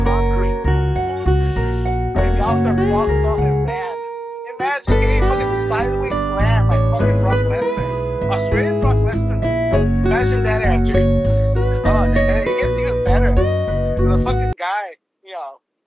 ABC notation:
X:1
M:4/4
L:1/16
Q:"Swing 16ths" 1/4=99
K:F#mix
V:1 name="Ukulele"
[cf]2 F2 A2 f2 F2 A2 f2 A2 | [cf]2 F2 A2 f2 z8 | B2 =D2 =G4 D2 G2 D2 B2 | B2 E2 G2 e2 E2 G2 E2 e2 |
c2 F2 A2 f2 F4 F2 d2 | d2 F2 B2 f2 F2 B2 F2 f2 |]
V:2 name="Steel-string acoustic guitar"
A4 F4 F6 F2- | F2 G6 A6 F2 | =A2 =G6 =d4 c4 | B2 B6 G4 z2 E2 |
G2 F6 c4 B4 | c2 B6 d4 z2 F2 |]
V:3 name="Upright piano"
[A,CFc]12- [A,CFc]2 [=A,^A,CFc]2- | [=A,^A,CFc]8 z8 | [=G,B,=DB]12- [G,B,DB]2 [^G,B,EB]2- | [G,B,EB]12- [G,B,EB]2 z2 |
[F,CFc]12- [F,CFc]2 [B,DFd]2- | [B,DFd]12- [B,DFd]2 z2 |]
V:4 name="Upright bass" clef=bass
F,,,4 C,,2 F,,2 C,,2 A,,,4 E,,,2 | F,,,4 C,,2 C,,2 z8 | =G,,,3 =A,,,3 G,,,2 G,,,2 A,,,4 ^G,,,2- | G,,,2 z B,,,3 G,,,2 G,,2 G,,,2 G,,,2 A,,,2 |
F,,,3 G,,,3 F,,,2 F,,,2 G,,,4 F,,,2- | F,,,2 z A,,,3 F,,,2 F,,2 F,,,2 F,,,2 G,,,2 |]